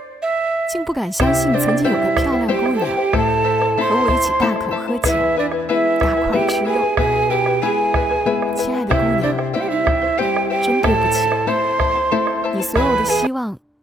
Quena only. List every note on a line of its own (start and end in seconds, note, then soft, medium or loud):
0.22 0.83 E5 medium
1.20 1.56 E5 medium
1.54 1.84 D5 medium
1.84 2.44 E5 medium
2.51 2.73 G5 medium
2.76 2.86 A5 medium
2.85 3.15 G5 medium
3.18 3.83 A5 loud
3.81 4.76 C6 loud
5.07 5.36 E5 medium
5.39 5.46 D5 medium
5.73 6.37 E5 medium
6.36 6.67 G5 medium
6.68 6.97 G#5 medium
6.99 7.32 G#5 loud
7.30 7.64 G5 medium
7.62 8.59 G#5 medium
8.91 9.21 E5 medium
9.23 9.30 D5 medium
9.54 9.63 E5 medium
9.61 9.70 G5 medium
9.68 10.20 E5 medium
10.19 10.49 G5 medium
10.50 10.85 G5 medium
10.84 11.50 A5 loud
11.48 12.44 C6 medium
12.76 13.11 B5 loud
13.09 13.27 G#5 medium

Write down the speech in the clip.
竟不敢相信曾经有个漂亮姑娘和我一起大口喝酒、大块吃肉。亲爱的姑娘，真对不起，你所有的希望